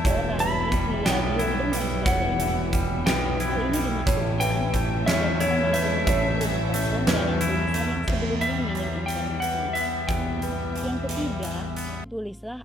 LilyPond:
<<
  \new Staff \with { instrumentName = "Electric slide guitar" } { \time 6/8 \key e \dorian \tempo 4. = 60 r8 b''4 g''4. | fis''4 r8 g''4 r8 | r8 g''4 e''8 cis''8 e''8 | e''2~ e''8 r8 |
r8 e''4 g''8 fis''8 e''8 | g''4 r2 | }
  \new Staff \with { instrumentName = "Felt piano" } { \time 6/8 \key e \dorian cis''8 b'4 cis''4 b'8 | cis''4 r8 b'4 r8 | cis''8 b'4 cis''4 b'8 | cis''4 r8 b'4 r8 |
e''4 cis''4 b'4 | e''8 b'4 e''4 r8 | }
  \new Staff \with { instrumentName = "String section" } { \time 6/8 \key e \dorian <e b g' e''>2.~ | <e b g' e''>2. | <e cis' a' e''>2.~ | <e cis' a' e''>2. |
<e b g' e''>2.~ | <e b g' e''>2. | }
  \new Staff \with { instrumentName = "Clean electric guitar" } { \clef bass \time 6/8 \key e \dorian e,8 e8 g8 b8 e'8 g8 | e,8 e8 g8 b8 e'8 g8 | a,8 e8 a8 cis'8 e'8 a8 | a,8 e8 a8 cis'8 e'8 a8 |
e,8 g8 e8 g8 e8 b8 | e,8 g8 e8 g8 e8 b8 | }
  \new Staff \with { instrumentName = "Fingered electric bass" } { \clef bass \time 6/8 \key e \dorian e,,4. b,,4. | e,,4. b,,4. | a,,4. e,4. | a,,4. e,4. |
e,2. | e,2. | }
  \new DrumStaff \with { instrumentName = "Drums" } \drummode { \time 6/8 <hh bd>8 hh8 <hh bd>8 <hh sn>8 hh8 hh8 | <hh bd>8 hh8 <hh bd>8 <hh sn>8 hh8 hh8 | <hh bd>8 hh8 <hh bd>8 <hh sn>8 hh8 hh8 | <hh bd>8 hh8 hh8 <hh sn>8 hh8 hh8 |
<cymc bd>8 hh8 hh8 hh8 hh8 hh8 | <hh bd>8 hh8 hh8 hh8 hh8 hh8 | }
>>